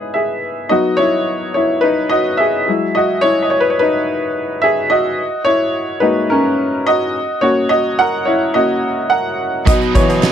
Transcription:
Already playing: G#3 B3 D#4 E4 G#4 B4 C#5
0.14 G#4 E5
0.69 F#3 B3 D#4 F#4 D#5
0.97 E4 C#5
1.54 E4 C#5
1.81 D#4 B4
2.09 F#4 D#5
2.37 G#4 E5
2.67 F#3 G#3 E4
2.95 F#4 D#5
3.21 E4 C#5
3.42 D#5
3.50 C#5
3.60 B4
3.70 C#5
3.79 D#4 B4
4.62 G#4 E5
4.90 F#4 D#5
5.45 E4 C#5
6.00 G#3 A#3 D#4 F#4 B4
6.30 C#4 A#4
6.87 F#4 D#5
7.41 A#3 C#4 F#4 C#5
7.69 F#4 D#5
7.99 A#4 F#5
8.25 E4 C#5
8.54 A#3 C#4 F#4 D#5
9.10 A#4 F#5
9.65 B2 F#3 B3 D#4 F#4 B4 D#5, kick, closed hi-hat
9.81 closed hi-hat
9.95 E3 C#5, kick, closed hi-hat
10.09 B2, closed hi-hat
10.22 F#3 B3 D#4 B4, snare, clap

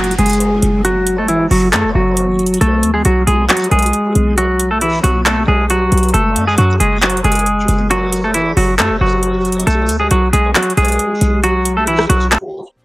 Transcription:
Already playing: F#1 F#3 F#4 C#5 F#5, downlifter
0.04 closed hi-hat
0.11 closed hi-hat
0.18 F#1 G#3 G#4, closed hi-hat
0.26 closed hi-hat
0.29 closed hi-hat
0.33 closed hi-hat
0.40 closed hi-hat
0.62 F#1, closed hi-hat
0.85 F#3 F#4, closed hi-hat
1.07 closed hi-hat
1.18 A3 A4
1.28 E3 E4, closed hi-hat
1.51 F#1 F#3 F#4, open hi-hat
1.73 F#2 A3 A4, clap, closed hi-hat
1.84 F#1
1.95 F#1 F#3 F#4
2.17 closed hi-hat
2.39 closed hi-hat
2.46 closed hi-hat
2.54 closed hi-hat
2.61 B1 A3 A4, closed hi-hat
2.83 D2, closed hi-hat
2.94 G#3 G#4
3.05 B1 F#3 F#4, closed hi-hat
3.27 B1 G#3 G#4, closed hi-hat
3.49 F#3 F#4, clap, closed hi-hat
3.57 closed hi-hat
3.64 closed hi-hat
3.71 B1 G#3 G#4, closed hi-hat
3.79 closed hi-hat
3.82 closed hi-hat
3.86 closed hi-hat
3.93 closed hi-hat
4.15 B1, closed hi-hat
4.38 F#3 F#4, closed hi-hat
4.59 closed hi-hat
4.71 A3 A4
4.81 E3 E4, closed hi-hat
5.04 B1 F#3 F#4, closed hi-hat
5.26 A3 A4, clap, closed hi-hat
5.48 B1 G#3 G#4
5.70 F#3 F#4, closed hi-hat
5.92 B1, closed hi-hat, open hi-hat
5.97 closed hi-hat
6.03 closed hi-hat
6.09 closed hi-hat
6.14 F#1 A3 A4, closed hi-hat
6.36 F#2, closed hi-hat
6.47 G#3 G#4
6.58 F#2 F#3 F#4, closed hi-hat
6.80 F#1 G#3 G#4, closed hi-hat
7.02 F#3 F#4, clap, closed hi-hat
7.10 closed hi-hat
7.17 closed hi-hat
7.24 F#1 G#3 G#4, closed hi-hat
7.32 closed hi-hat
7.35 closed hi-hat
7.39 closed hi-hat
7.46 closed hi-hat
7.68 F#1, closed hi-hat
7.91 F#3 F#4, closed hi-hat
8.12 closed hi-hat
8.24 A3 A4
8.34 E3 E4, closed hi-hat
8.57 F#1 F#3 F#4, open hi-hat
8.78 F#2 A3 A4, clap, closed hi-hat
8.90 F#1
9.01 F#1 F#3 F#4
9.23 closed hi-hat
9.45 closed hi-hat
9.52 closed hi-hat
9.60 closed hi-hat
9.67 B1 A3 A4, closed hi-hat
9.89 D2, closed hi-hat
10.00 G#3 G#4
10.11 B1 F#3 F#4, closed hi-hat
10.33 B1 G#3 G#4, closed hi-hat
10.55 F#3 F#4, clap, closed hi-hat
10.63 closed hi-hat
10.70 closed hi-hat
10.77 B1 G#3 G#4, closed hi-hat
10.85 closed hi-hat
10.88 closed hi-hat
10.92 closed hi-hat
10.99 closed hi-hat
11.21 B1, closed hi-hat
11.44 F#3 F#4, closed hi-hat
11.65 closed hi-hat
11.77 A3 A4
11.87 E3 E4, closed hi-hat
11.99 cross-stick
12.09 B1 F#3 F#4, closed hi-hat
12.31 A3 A4, clap, closed hi-hat

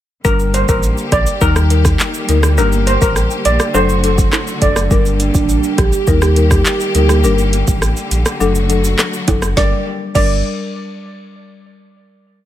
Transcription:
0.25 G1 D3 G3 A#3 D4 G4 A#4, kick, shaker, maracas
0.39 maracas, shaker
0.54 C5, closed hi-hat, shaker, maracas
0.69 A1 A#4, kick, maracas, shaker
0.83 maracas, shaker
0.97 shaker, maracas
1.12 A#1 D5, kick, cross-stick, closed hi-hat, shaker
1.26 maracas, shaker
1.41 D#2 D#3 G3 A#3 D#4 A#4, kick, shaker, maracas
1.56 cross-stick, shaker, maracas
1.70 G3 D#4 A#4, closed hi-hat, shaker
1.85 kick, cross-stick, shaker, maracas
2.00 clap, shaker, maracas
2.14 maracas, shaker
2.29 D2 G3 D#4 A#4, closed hi-hat, shaker
2.43 cross-stick, shaker, maracas
2.58 G1 D3 G3 D4 G4 A#4, shaker, maracas
2.72 maracas, shaker
2.87 C5, closed hi-hat, shaker, maracas
3.01 A1 A#4, kick, maracas, shaker
3.16 cross-stick, maracas, shaker
3.31 shaker, maracas
3.45 A#1 D5, closed hi-hat, shaker
3.60 cross-stick, maracas, shaker
3.74 F#1 F#3 A3 D4 F#4 A4 C5, shaker, maracas
3.89 shaker, maracas
4.03 F#3 D4 A4, closed hi-hat, shaker
4.18 kick, shaker, maracas
4.33 cross-stick, clap, high timbale, shaker, maracas
4.47 maracas, shaker
4.62 F#1 F#3 D4 A4 D5, kick, closed hi-hat, shaker
4.76 cross-stick, shaker, maracas
4.91 G1 G3 A#3 D4 G4 A#4, kick, shaker, maracas
5.05 shaker, maracas
5.20 closed hi-hat, shaker, maracas
5.34 A1, kick, shaker, maracas
5.49 maracas, shaker
5.63 shaker, maracas
5.78 A#1 G4, kick, cross-stick, closed hi-hat, shaker
5.92 maracas, shaker
6.07 D#2 D#3 G3 A#3 D#4 A#4, kick, shaker, maracas
6.22 G4, cross-stick, shaker, maracas
6.36 G3 D#4 A#4, closed hi-hat, shaker
6.51 G4, kick, cross-stick, shaker, maracas
6.66 clap, shaker, maracas
6.80 maracas, shaker
6.95 D2 G3 D#4 A#4, closed hi-hat, shaker
7.09 cross-stick, shaker, maracas
7.24 G1 D3 G3 D4 A#4, shaker, maracas
7.38 maracas, shaker
7.53 closed hi-hat, shaker, maracas
7.67 A1, kick, maracas, shaker
7.82 cross-stick, maracas, shaker
7.97 shaker, maracas
8.11 A#1, closed hi-hat, shaker, maracas
8.25 cross-stick, maracas, shaker
8.40 F#1 F#3 A3 D4 F#4 A4, shaker, maracas
8.55 shaker, maracas
8.69 F#3 D4 A4, closed hi-hat, shaker
8.84 shaker, maracas
8.99 cross-stick, clap, shaker, maracas
9.13 maracas, shaker
9.28 F#1 F#3 D4 A4, kick, closed hi-hat, high timbale, shaker, maracas
9.42 cross-stick, shaker, maracas
9.57 G1 D3 G3 A#3 D4 G4 A#4 D5, kick, snare, maracas
10.15 G1 G3 D4 A#4 D5, kick, crash, maracas

